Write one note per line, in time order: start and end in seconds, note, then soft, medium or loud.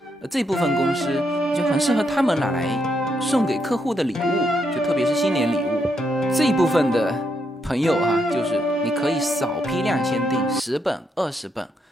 0.00 1.48 G3 medium
0.00 0.79 D4 soft
0.00 1.02 G4 soft
0.00 1.26 A4 soft
0.00 1.48 D5 soft
0.52 3.28 F3 medium
0.52 1.02 F4 medium
0.52 1.03 F5 loud
0.52 1.02 F5 loud
1.01 2.43 D4 loud
1.01 1.86 D5 loud
1.01 2.41 D5 medium
1.87 1.99 F5 medium
1.98 2.43 D5 medium
2.36 4.17 C3 medium
2.36 3.28 C5 medium
2.41 3.75 C4 medium
2.41 3.75 C5 medium
2.62 4.41 G3 soft
2.84 4.64 C4 medium
3.07 4.86 D4 soft
3.29 5.09 G4 soft
3.29 3.70 D5 medium
4.15 6.89 F3 medium
4.15 4.60 F4 loud
4.15 4.65 F5 loud
4.20 4.64 F5 loud
4.63 6.00 D4 loud
4.63 5.52 D5 loud
4.63 5.30 D5 medium
5.30 5.54 F5 medium
5.53 6.01 D5 medium
5.97 7.84 C3 medium
5.97 7.37 C4 medium
5.97 7.38 C5 medium
5.97 6.92 C5 medium
6.22 8.08 G3 soft
6.45 8.31 C4 soft
6.67 8.54 D4 soft
6.91 8.77 G4 soft
6.91 7.38 D5 medium
7.83 10.55 F3 medium
7.83 8.32 F4 medium
7.83 8.32 F5 loud
7.83 8.31 F5 loud
8.30 9.67 D4 medium
8.30 9.21 D5 loud
8.30 9.02 D5 medium
9.00 9.24 F5 medium
9.22 9.67 D5 medium
9.22 9.60 D5 medium
9.60 10.60 C3 medium
9.60 9.67 D5 soft
9.66 10.60 C4 medium
9.66 10.60 C5 medium
9.89 10.60 G3 soft
10.11 10.60 C4 soft
10.34 10.60 D4 soft
10.56 10.60 G4 soft